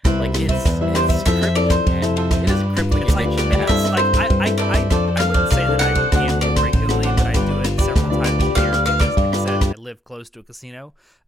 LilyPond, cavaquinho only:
\new Staff \with { instrumentName = "Cavaquinho" } { \time 4/4 \key c \major \tempo 4 = 99 <g' b' c'' e''>16 <b' c'' e''>16 r16 <b' c'' e''>8 <b' c'' e''>16 <g' b' c'' e''>16 <b' c'' e''>16 <f' a' c'' e''>16 <a' c'' e''>16 r8. <a' c'' e''>16 <f' a' c'' e''>16 <a' c'' e''>16 | <f' g' b' d''>16 <g' b' d''>16 r16 <g' b' d''>8 <g' b' d''>16 <f' g' b' d''>16 <g' b' d''>16 <e' a' c'' e''>16 <a' c'' e''>16 r8. <a' c'' e''>16 <e' a' c'' e''>16 <a' c'' e''>16 | <f' a' c'' d''>16 <a' c'' d''>16 r16 <a' c'' d''>8 <a' c'' d''>16 <f' a' c'' d''>16 <a' c'' d''>16 <d' c'' d'' fis''>16 <c'' d'' fis''>16 r8. <c'' d'' fis''>16 <d' c'' d'' fis''>16 <c'' d'' fis''>16 | <f' g' b' d''>16 <g' b' d''>16 r16 <g' b' d''>8 <g' b' d''>16 <f' g' b' d''>16 <g' b' d''>16 <f' g' b' d''>16 <g' b' d''>16 r8. <g' b' d''>16 <f' g' b' d''>16 <g' b' d''>16 | }